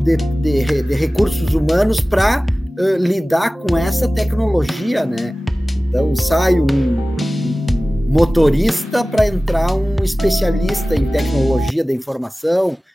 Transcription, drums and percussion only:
0.19 closed hi-hat medium
0.69 finger snap loud
0.69 closed hi-hat medium
1.18 kick loud
1.18 closed hi-hat medium
1.48 kick medium
1.69 closed hi-hat medium
1.98 kick medium
2.19 kick medium
2.19 closed hi-hat medium
2.48 kick loud
3.69 kick loud
3.69 closed hi-hat medium
4.19 closed hi-hat medium
4.69 snare loud
4.69 closed hi-hat medium
5.18 closed hi-hat medium
5.47 kick loud
5.47 cross-stick medium
5.68 closed hi-hat medium
6.19 kick medium
6.19 closed hi-hat medium
6.69 snare loud
6.69 closed hi-hat medium
7.19 open hi-hat medium
7.68 kick loud
7.68 closed hi-hat medium
8.18 kick medium
8.18 closed hi-hat medium
8.69 snare loud
8.69 closed hi-hat medium
9.18 kick loud
9.18 closed hi-hat medium
9.48 cross-stick medium
9.68 closed hi-hat medium
9.98 kick medium
10.20 closed hi-hat medium
10.69 snare loud
10.69 closed hi-hat medium
10.97 kick loud
11.19 open hi-hat medium

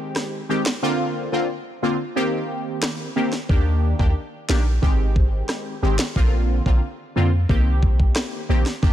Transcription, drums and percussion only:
0.16 cross-stick medium
0.16 snare medium
0.66 snare loud
2.83 cross-stick loud
2.83 snare loud
3.33 snare medium
3.49 kick loud
3.99 kick medium
4.50 snare loud
4.83 kick medium
5.16 kick loud
5.49 cross-stick medium
5.49 snare medium
5.99 snare loud
6.16 kick loud
6.66 kick medium
7.49 kick loud
7.83 kick medium
8.00 kick medium
8.16 cross-stick loud
8.16 snare loud
8.66 snare medium
8.83 kick loud

